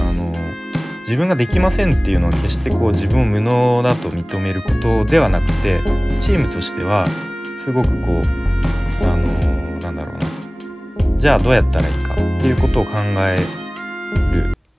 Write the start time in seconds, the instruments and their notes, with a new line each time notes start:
Already playing: fingered electric bass F1, reed electric piano G#3 C4 D#4 F4, synth texture F4, muted trumpet D#5
0.34 muted trumpet C5, closed hi-hat
0.73 snare, closed hi-hat
1.13 muted trumpet G#4, closed hi-hat
1.49 fingered electric bass F1, reed electric piano G#3 C4, kick, closed hi-hat
1.55 reed electric piano D#4 F4
1.92 kick, closed hi-hat
2.14 fingered electric bass C2
2.32 snare, closed hi-hat
2.54 snare
2.70 fingered electric bass F2, reed electric piano G#3 C4 D#4, closed hi-hat
2.74 reed electric piano F4
2.94 snare
3.10 kick, closed hi-hat
3.50 closed hi-hat
3.89 snare, closed hi-hat
4.11 closed hi-hat
4.29 muted trumpet D#5, closed hi-hat
4.65 fingered electric bass A#1, reed electric piano G#3 A#3, kick, closed hi-hat
4.69 reed electric piano C#4, muted trumpet C#5
4.74 reed electric piano F4
5.02 muted trumpet C#5
5.08 muted trumpet C5, snare, closed hi-hat
5.30 fingered electric bass F1
5.48 snare, closed hi-hat
5.69 closed hi-hat
5.86 fingered electric bass F1, reed electric piano G#3 C4 C#4, closed hi-hat
5.90 reed electric piano F4
6.10 snare
6.26 fingered electric bass A#1, muted trumpet A#4, kick, open hi-hat
6.66 closed hi-hat
7.05 snare, closed hi-hat
7.45 closed hi-hat
7.81 fingered electric bass A#1, reed electric piano G#3 C4, kick, closed hi-hat
7.85 reed electric piano C#4, muted trumpet A#4
7.90 reed electric piano F4
8.24 kick, closed hi-hat
8.45 fingered electric bass F1
8.63 snare, closed hi-hat
8.86 snare
9.01 fingered electric bass F1, reed electric piano G#3 C4 C#4, closed hi-hat
9.06 reed electric piano F4
9.26 snare
9.42 kick, closed hi-hat
9.81 closed hi-hat
10.21 snare, closed hi-hat
10.42 closed hi-hat
10.60 closed hi-hat
10.96 fingered electric bass F1, reed electric piano G#3 C4, kick, closed hi-hat
11.02 reed electric piano D#4 F4
11.39 snare, closed hi-hat
11.61 fingered electric bass C2
11.78 muted trumpet C5, snare, closed hi-hat
12.00 closed hi-hat
12.17 fingered electric bass F2, reed electric piano G#3 C4 D#4, closed hi-hat
12.21 reed electric piano F4
12.41 snare
12.58 fingered electric bass F1, muted trumpet D#5, kick, open hi-hat
12.97 closed hi-hat
13.37 snare, closed hi-hat
13.76 muted trumpet F5, closed hi-hat
14.12 fingered electric bass F1, reed electric piano G#3 C4, kick, closed hi-hat
14.18 reed electric piano D#4 F4